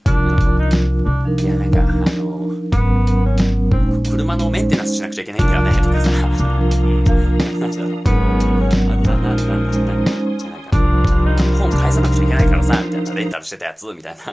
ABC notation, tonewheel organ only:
X:1
M:4/4
L:1/8
Q:"Swing 16ths" 1/4=90
K:Bbdor
V:1 name="Tonewheel organ"
z8 | z8 | [=Dfbe']8 | [_C_gbd']3 [Da=c'e']4- [Dac'e'] |
[cfbe']8 |]